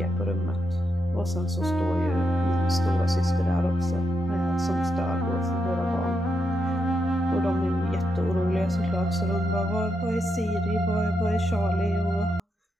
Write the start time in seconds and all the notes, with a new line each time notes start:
Already playing: F2 F3
1.60 D#4
2.11 C4
4.20 C4
5.22 A#3
6.26 C4
7.81 A#3
8.34 F5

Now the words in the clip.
är på rummet. Och sen så står ju min stora syster där också eh, som stöd då för våra barn. Och de är ju jätteoroliga såklart så de bara, vad, vad är Siri, vad, vad är Charlie och